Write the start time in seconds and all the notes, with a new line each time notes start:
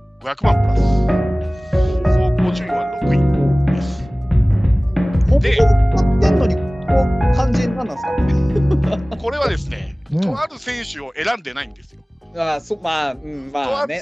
0.44 G#1 G#4 F5, kick, closed hi-hat
0.63 closed hi-hat
0.75 C#3 F#3 A#3, closed hi-hat
1.08 D#2 F#4 D#5, snare, closed hi-hat
1.41 closed hi-hat
1.73 F#4 C#5, kick, closed hi-hat
2.05 A#1 F#4 D#5, kick, closed hi-hat
2.38 snare, closed hi-hat
2.69 G#4 F5, closed hi-hat
3.02 C#2 D#3 F#3 B3, closed hi-hat
3.21 closed hi-hat
3.34 C#2, closed hi-hat
3.68 snare, closed hi-hat
3.98 B1, closed hi-hat
4.31 G#1, kick, closed hi-hat
4.51 snare
4.64 kick, closed hi-hat
4.96 snare, closed hi-hat
5.15 kick
5.28 A#1, kick, closed hi-hat
5.59 G#1 G#4 F5, kick, closed hi-hat
5.79 closed hi-hat
5.91 C#3 F#3 A#3, closed hi-hat
6.23 D#2 F#4 D#5, snare, closed hi-hat
6.57 closed hi-hat
6.88 C#3 F#3 A#3 G#4 F5, kick, closed hi-hat
7.21 A#1 B4 G#5, kick, closed hi-hat
7.54 snare, closed hi-hat
7.86 closed hi-hat
7.96 A#5
8.04 B4 G#5
8.18 C#2 D#3 F#3 B3, closed hi-hat
8.37 closed hi-hat
8.50 C#2, closed hi-hat
8.84 snare, closed hi-hat
9.15 D#2, closed hi-hat
9.47 C#2, kick, closed hi-hat
9.67 snare
9.80 kick, closed hi-hat
9.99 closed hi-hat
10.12 C#3, snare, closed hi-hat
10.31 kick
10.44 C#2, kick, open hi-hat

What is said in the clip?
万プラス。総合順位は6位 おです。ほぼでほぼ買ってんのに、この感じなんなんですかね。これはですね、うんとある選手を選んでないんですよ。ああ、そまあ、うん、まあね。